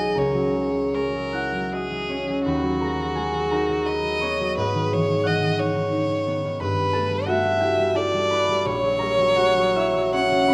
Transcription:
Already playing: B1 F#3 B3 D#4 E4 F#4 G#4 B4 D#5 F#5 G#5 B5
0.15 C#2 A#4 C#5 A#5
0.34 F#3
0.53 G#3
0.73 F#3
0.94 G#3 A#4 C#5 C#6
1.14 F#3
1.33 E4 F#5 F#6
1.54 F#3
1.72 F#4 G#4 D#5 D#6
1.91 F#3
2.09 C#4 C#5 C#6
2.29 F#3
2.45 D#2 F#4 B4 B5
2.63 F#3
2.81 G#3 A#4 A#5
2.99 F#3
3.15 G#3 G#4 G#5
3.35 F#3
3.51 D#4 A#4 A#5
3.69 F#3
3.86 F#4 B4 D#5 B5
4.05 F#3
4.21 B3 C#5 C#6
4.41 F#3
4.57 G#2 B4 D#5 D#6
4.74 D#3
4.92 E3 C#5
5.08 D#3
5.24 E3 D#5 F#5 F#6
5.41 D#3
5.58 D#4 C#5
5.75 D#3
5.92 D#4
6.09 D#3
6.27 B3
6.45 D#3
6.60 G2 B4 B5
6.79 G3
6.93 A3 A4 A5
7.11 G3
7.26 A3 F#4 E5 F#5
7.44 G3
7.60 E4 G4 G5
7.79 G3
7.95 E4 A4 D5 A5
8.14 G3
8.31 E4 B4 B5
8.48 G3
8.65 A#1 C#5 C#6
8.83 F#3
8.99 G3 A#4 A#5
9.18 F#3
9.36 G3 F#4 F#5
9.57 F#3
9.76 E4 E5 E6
9.96 F#3
10.12 C#4 C#5 F#5 C#6
10.31 F#3
10.48 C#4 B4 B5

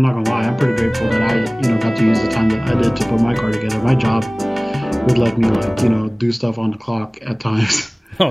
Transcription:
0.25 G1 G3 A3 B3 D4 G4, high conga, high timbale, maracas
0.43 high conga, maracas
0.59 B4, high conga, high timbale, maracas
0.77 E1, high conga, high timbale, maracas
0.93 C5, high conga, high timbale, maracas
1.02 G#3 B3 C4 D4
1.10 B4, high conga, maracas
1.29 A1, high conga, high timbale, low timbale, maracas
1.46 F#4, high conga, high timbale, maracas
1.63 G3 B3 C4 E4, high conga, maracas
1.81 high conga, high timbale, maracas
1.98 high conga, high timbale, maracas
2.06 G3 B3 C4 D4
2.14 D2 G3 B3 C4 F#4, high conga, maracas
2.23 G3 B3 C4 E4
2.32 high conga, high timbale, maracas
2.50 high conga, high timbale, maracas
2.66 G1 F#3 B3 C4 E4, high conga, high timbale, maracas
2.74 F#3 B3 C4 E4
2.83 high conga, maracas
2.99 G3 A3 B3 D4 G4, high conga, high timbale, maracas
3.18 high conga, maracas
3.34 B4, high conga, high timbale, maracas
3.52 D2, high conga, high timbale, maracas
3.68 G4, high conga, high timbale, maracas
3.78 G3 A3 B3 E4
3.88 high conga, maracas
4.05 G1, high conga, high timbale, low timbale, maracas
4.22 high conga, high timbale, maracas
4.38 G3 A3 B3 D4, high conga, maracas
4.56 high conga, high timbale, maracas
4.74 high conga, high timbale, maracas
4.81 F#3 A3 B3 D4
4.91 D2 F#3 A3 B3 D4, maracas
4.99 G3 A3 B3 E4
5.09 high conga, high timbale, maracas
5.20 low conga
5.26 A1, high timbale, maracas
5.42 G1 F#3 A3 B3 E4 G5, low conga, high timbale, low timbale, maracas
5.51 F#3 A3 B3 D4, low conga
5.60 D5, maracas
5.67 low conga
5.77 G1 F#3 A3 B3 D4, low conga, low timbale, maracas

